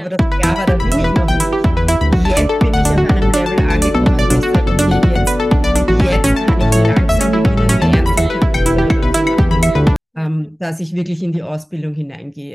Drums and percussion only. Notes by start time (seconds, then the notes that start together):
0.19 kick
0.43 open hi-hat
0.67 kick
0.92 open hi-hat
1.16 kick
1.40 open hi-hat
1.64 kick
1.88 open hi-hat
2.13 kick
2.37 open hi-hat
2.61 kick
2.85 open hi-hat
3.09 kick
3.34 open hi-hat
3.58 kick
3.82 open hi-hat
4.06 kick
4.30 open hi-hat
4.55 kick
4.79 open hi-hat
5.03 kick
5.27 open hi-hat
5.51 kick
5.76 open hi-hat
6.00 kick
6.24 open hi-hat
6.48 kick
6.72 open hi-hat
6.96 kick
7.21 open hi-hat
7.45 kick
7.69 open hi-hat
7.93 kick
8.17 open hi-hat, claves
8.42 kick
8.54 claves
8.66 open hi-hat
8.90 kick, claves
9.14 open hi-hat
9.27 claves
9.38 kick
9.63 open hi-hat, claves
9.87 kick